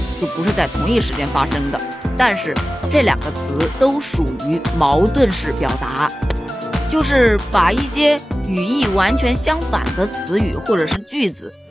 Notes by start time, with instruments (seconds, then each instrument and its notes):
Already playing: analog synth bass C2, supersaw synth C3 E4 B4, tine electric piano B3 C4 E4 G4 B4, downlifter
0.09 closed hi-hat, shaker
0.22 digital synth lead D5, open hi-hat, shaker
0.35 tine electric piano B3 C4 E4 G4 B4, closed hi-hat, shaker
0.48 analog synth bass C2, digital synth lead E5, kick, snare, clap, shaker
0.61 closed hi-hat, shaker
0.74 analog synth bass C2, digital synth lead E5, open hi-hat, shaker
0.87 tine electric piano B3 C4 E4 G4 B4, closed hi-hat, shaker
1.00 kick, shaker
1.14 clap, closed hi-hat, shaker
1.26 tine electric piano B3 C4 E4 G4 B4, open hi-hat, shaker
1.40 closed hi-hat, shaker
1.52 digital synth lead G5, kick, snare, clap, shaker
1.65 tine electric piano B3 C4 E4 G4 B4, closed hi-hat, shaker
1.78 digital synth lead G5, open hi-hat, shaker
1.92 closed hi-hat, shaker
2.04 analog synth bass F2, supersaw synth C3 A3 F4, tine electric piano A3 C4 F4 A4 C5, kick, shaker
2.18 closed hi-hat, shaker
2.31 digital synth lead E5, open hi-hat, shaker
2.44 tine electric piano A3 C4 F4 A4 C5, closed hi-hat, shaker
2.57 analog synth bass F2, digital synth lead F5, kick, snare, clap, shaker
2.70 closed hi-hat, shaker
2.83 analog synth bass F2, digital synth lead C5, open hi-hat, shaker
2.96 tine electric piano A3 C4 F4 A4 C5, closed hi-hat, shaker
3.09 kick, shaker
3.22 clap, closed hi-hat, shaker
3.35 tine electric piano A3 C4 F4 A4 C5, open hi-hat, shaker
3.48 closed hi-hat, shaker
3.61 kick, snare, clap, shaker
3.74 tine electric piano A3 C4 F4 A4 B4, closed hi-hat, shaker
3.87 open hi-hat, shaker
4.00 closed hi-hat, shaker
4.13 analog synth bass A#1, supersaw synth D3 A#3 A5, tine electric piano A#3 D4 F4 A4 A#4, kick, shaker
4.27 closed hi-hat, shaker
4.40 digital synth lead E5, open hi-hat, shaker
4.52 tine electric piano A#3 D4 F4 A4 A#4, closed hi-hat, shaker
4.65 analog synth bass A#1, digital synth lead F5, kick, snare, clap, shaker
4.79 closed hi-hat, shaker
4.92 analog synth bass A#1, digital synth lead F5, open hi-hat, shaker
5.05 tine electric piano A#3 D4 F4 A4 C5, closed hi-hat, shaker
5.18 kick, shaker
5.31 clap, closed hi-hat, shaker
5.44 tine electric piano A#3 D4 F4 A4 A#4, open hi-hat, shaker
5.57 closed hi-hat, shaker
5.69 digital synth lead G5, kick, snare, clap, shaker
5.83 tine electric piano A#3 D4 F4 A4 A#4, closed hi-hat, shaker
5.96 digital synth lead G5, open hi-hat, shaker
6.09 closed hi-hat, shaker
6.22 analog synth bass A#1, tine electric piano A#3 D4 F4 A4 A#4, kick, shaker
6.35 closed hi-hat, shaker
6.48 digital synth lead E5, open hi-hat, shaker
6.61 tine electric piano A#3 D4 F4 A4 A#4, closed hi-hat, shaker
6.74 analog synth bass A#1, digital synth lead F5, kick, snare, clap, shaker
6.87 closed hi-hat, shaker
7.00 analog synth bass A#1, digital synth lead C5, open hi-hat, shaker
7.13 tine electric piano A#3 D4 F4 A4 A#4, closed hi-hat, shaker
7.26 kick, shaker
7.40 clap, closed hi-hat, shaker
7.53 tine electric piano A#3 D4 F4 A4 C5, open hi-hat, shaker
7.66 closed hi-hat, shaker
7.78 kick, snare, clap, shaker
7.92 tine electric piano A#3 D4 F4 A4 A#4, closed hi-hat, shaker
8.05 open hi-hat, shaker
8.18 closed hi-hat, shaker
8.31 analog synth bass C2, supersaw synth C3 E4 B4, tine electric piano B3 C4 E4 G4 B4, kick, shaker
8.44 closed hi-hat, shaker
8.57 digital synth lead D5, open hi-hat, shaker
8.70 tine electric piano B3 C4 E4 G4 B4, closed hi-hat, shaker
8.83 analog synth bass C2, digital synth lead E5, kick, snare, clap, shaker
8.96 closed hi-hat, shaker
9.09 analog synth bass C2, digital synth lead E5, open hi-hat, shaker
9.22 tine electric piano B3 C4 E4 G4 D5, closed hi-hat, shaker
9.35 kick, shaker
9.49 clap, closed hi-hat, shaker
9.61 tine electric piano B3 C4 E4 G4 B4, open hi-hat, shaker
9.74 closed hi-hat, shaker
9.87 digital synth lead G5, kick, snare, clap, shaker
10.00 tine electric piano B3 C4 E4 G4 C5, closed hi-hat, shaker
10.13 digital synth lead G5, open hi-hat, shaker
10.27 closed hi-hat, shaker
10.39 analog synth bass F2, supersaw synth C3 A3 F4, tine electric piano A3 C4 F4 A4 C5, kick, shaker
10.53 closed hi-hat, shaker
10.66 digital synth lead E5, open hi-hat, shaker
10.78 tine electric piano A3 C4 F4 A4 C5, closed hi-hat, shaker
10.92 analog synth bass F2, digital synth lead F5, kick, snare, clap, shaker